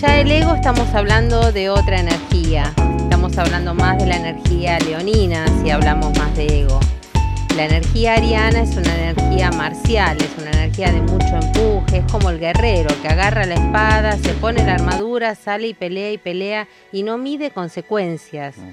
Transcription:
0.06 F#1 F#3 A3 C#4 E4, kick, closed hi-hat
0.29 closed hi-hat
0.41 F#5, kick, closed hi-hat
0.63 closed hi-hat
0.75 finger snap, snare, closed hi-hat
1.10 E1, kick, closed hi-hat
1.30 closed hi-hat
1.42 kick, closed hi-hat
1.76 F#1 A5, kick, closed hi-hat
1.97 closed hi-hat
2.10 finger snap, snare, closed hi-hat
2.30 kick, closed hi-hat
2.44 E1, snare, closed hi-hat
2.65 closed hi-hat
2.77 C#2 G#3 B3 C#4 E4 G#5, kick, closed hi-hat
2.99 closed hi-hat
3.12 kick, closed hi-hat
3.33 closed hi-hat
3.45 finger snap, snare, closed hi-hat
3.77 B1 G#3 B3 C#4 E4 F#5, kick, closed hi-hat
4.00 closed hi-hat
4.13 G#5, closed hi-hat
4.45 C#2, kick, closed hi-hat
4.67 E5, closed hi-hat
4.80 finger snap, snare, closed hi-hat
5.00 closed hi-hat
5.13 G#1, kick, closed hi-hat
5.34 closed hi-hat
5.45 F#1 F#3 A3 C#4 E4, kick, closed hi-hat
5.68 closed hi-hat
5.81 F#5, kick, closed hi-hat
6.02 closed hi-hat
6.14 finger snap, snare, closed hi-hat
6.35 closed hi-hat
6.49 E1, kick, closed hi-hat
6.69 closed hi-hat
6.81 kick, closed hi-hat
7.03 closed hi-hat
7.15 F#1 A5, kick, closed hi-hat
7.37 closed hi-hat
7.49 finger snap, snare, closed hi-hat
7.69 kick, closed hi-hat
7.83 E1, snare, closed hi-hat
8.04 closed hi-hat
8.17 C#2 G#3 B3 C#4 E4 G#5, kick, closed hi-hat
8.38 closed hi-hat
8.51 kick, closed hi-hat
8.72 closed hi-hat
8.84 finger snap, snare, closed hi-hat
9.16 B1 G#3 B3 C#4 E4 F#5, kick, closed hi-hat
9.39 closed hi-hat
9.51 G#5, closed hi-hat
9.85 C#2, kick, closed hi-hat
10.06 E5, closed hi-hat
10.19 finger snap, snare, closed hi-hat
10.39 closed hi-hat
10.53 G#1, kick, closed hi-hat
10.74 closed hi-hat
10.85 F#1 F#3 A3 C#4 E4, kick, closed hi-hat
11.08 closed hi-hat
11.20 F#5, kick, closed hi-hat
11.42 closed hi-hat
11.54 finger snap, snare, closed hi-hat
11.88 E1, kick, closed hi-hat
12.09 closed hi-hat
12.21 kick, closed hi-hat
12.55 F#1 A5, kick, closed hi-hat
12.76 closed hi-hat
12.89 finger snap, snare, closed hi-hat
13.09 kick, closed hi-hat
13.23 E1, snare, closed hi-hat
13.43 closed hi-hat
13.56 C#2 G#3 B3 C#4 E4 G#5, kick, closed hi-hat
13.77 closed hi-hat
13.90 kick, closed hi-hat
14.11 closed hi-hat
14.24 finger snap, snare, closed hi-hat
14.56 B1 G#3 B3 C#4 E4 F#5, kick, closed hi-hat
14.78 closed hi-hat
14.91 G#5, closed hi-hat

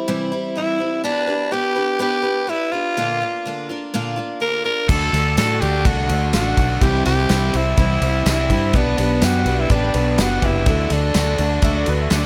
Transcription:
0.08 C3 E3 G3 C4 E4
0.32 G3 C4 E4
0.55 E3 G3 C4 E4
0.78 G3 C4 E4
1.04 B3 D4 G4 B4
1.27 D4 G4 B4
1.51 B3 D4 G4 B4
1.76 D4 G4 B4
1.99 B3 D4 G4 B4
2.22 D4 G4 B4
2.47 B3 D4 E4 G4 B4
2.72 D4 F4 G4 B4
2.97 A#2 D3 A#3 D4 F4
3.21 A#3 D4 F4
3.45 D3 A#3 D4 F4
3.69 A#3 D4 F4
3.94 A#2 D3 A#3 D4 F4
4.16 A#3 D4 F4
4.40 D3 A#3 D4 F4 A#4
4.64 A#3 D4 F4 A#4
4.88 D2 D3 A3 D4 F#4 A4 D5, kick, crash
5.13 D2 D3 A3 D4 F#4, snare, ride
5.37 A2 D3 A3 D4 F#4 A4 D5, snare, ride, tambourine
5.61 D2 A3 D4 F#4 G4, ride
5.85 C2 D3 A3 D4 F#4, kick, ride
6.09 D2 D3 A3 D4 F#4, ride
6.33 A1 D3 A3 D4 F#4, snare, ride, tambourine
6.57 B1 A3 D4 F#4, kick, ride
6.81 C2 C3 E3 G3 C4 E4 G4 C5, kick, ride
7.05 C2 G3 C4 E4 G4, snare, ride
7.29 C2 E3 G3 C4 E4 G4 C5, snare, ride, tambourine
7.54 C2 G3 C4 E4, ride
7.77 C2 C3 E3 G3 C4 E4, kick, ride
8.01 C2 G3 C4 E4, ride
8.26 C2 E3 G3 C4 E4, snare, ride, tambourine
8.49 G2 G3 C4 E4, kick, ride
8.73 B1 B3 D4 G4 B4, kick, ride
8.97 B1 B3 D4 G4 B4, ride
9.22 F#2 G3 B3 D4 F#4 G4 B4, snare, ride, tambourine
9.46 B1 D4 G4 B4, ride
9.60 E4
9.70 A1 B3 D4 G4 B4, kick, ride
9.94 B1 B3 D4 G4 B4, ride
10.18 F#1 B3 D4 F#4 G4 B4, snare, ride, tambourine
10.42 F#1 D4 E4 G4 B4, kick, ride
10.66 D2 D3 A3 D4 F#4 A4, kick, ride
10.90 D2 D3 D4 F#4 A4, snare, ride
11.14 D2 D3 A3 D4 F#4 A4, snare, ride, tambourine
11.38 D2 D4 F#4 A4, ride
11.62 D2 D3 D4 F#4 A4 E5, kick, ride
11.77 D5
11.86 D2 D3 D4 F#4 A4 B4, ride
12.01 E5
12.10 D2 D3 D4 F#4 A4, snare, ride, tambourine
12.16 D5

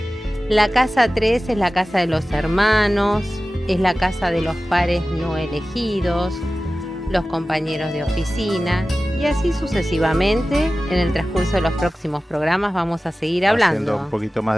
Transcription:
Already playing: E2 A2 E3 A3 C#4 E4 A4 B4
0.25 E1 C#4
0.66 E4
1.05 F1 F3 C4 E5
1.10 A4
1.47 F3 E4
1.89 C4
2.12 F1
2.30 F1 A3 F4
2.72 A1
3.13 G1 A3 G4
3.54 F1 C4
3.96 E1 A4
4.37 F1 C4 F4
4.76 C#2 C#3 E3 B3 C#4 E4 G#4
4.80 G#4
5.18 A3 F#4
5.42 B1 B3
5.59 G#3
6.01 B1 E4
6.43 C#2 G#3
6.65 E2
6.83 B3
7.06 E1
7.25 E4
7.66 B3 E5
8.05 A1 A2 C#3 E3 A3 C#4 E4 E5, tambourine
8.10 C#5
8.30 G#3
8.49 C#4 C#6 E6, tambourine
8.71 A1 E4
8.89 C#2 G#3 C#5, tambourine
9.13 C#4
9.31 A1 G#3 A5 C#6, tambourine
9.54 C#4, tambourine
9.72 G#1 A4, tambourine
9.95 tambourine
10.13 F#1 C#4 C#6 E6, tambourine
10.36 E4, tambourine
10.54 G#1 G#3 G#4 C#6 A6, tambourine
10.77 C#4
10.95 B1 G#3
11.12 F#4
11.20 C#4
11.33 A1 A3 C#4 E4 F#4 G#4 C#6
11.37 A2 C#5 A6, tambourine
11.61 G#3
11.78 C#4 F#5 A5, tambourine

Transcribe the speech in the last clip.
La casa 3 es la casa de los hermanos, es la casa de los pares no elegidos, los compañeros de oficina y así sucesivamente. En el transcurso de los próximos programas vamos a seguir Haciendo hablando un poquito más